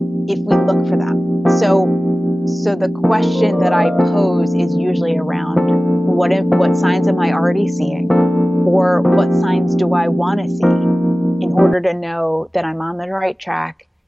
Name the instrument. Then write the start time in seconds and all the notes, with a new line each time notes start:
reed electric piano
Already playing: F3 A#3 C4 D#4 G4
0.51 F3 A#3 C4 D#4 G4
1.45 F3 A#3 C4 D#4 G4
3.04 F3 A#3 C4 D#4 A4
3.11 A#4
3.35 C5
3.53 D5
3.67 D#5
3.85 F5
3.98 F3 A#3 C4 D4 A4
5.57 F3 A#3 C4 D4 A4
6.52 F3 A#3 C4 D4 A4
8.10 F3 A#3 C4 D4 A4
9.05 F3 A#3 C4 D#4 F#4
9.12 G4
10.62 F3 A#3 C4 D#4 A#4
11.58 F3 A#3 C4 D#4 G4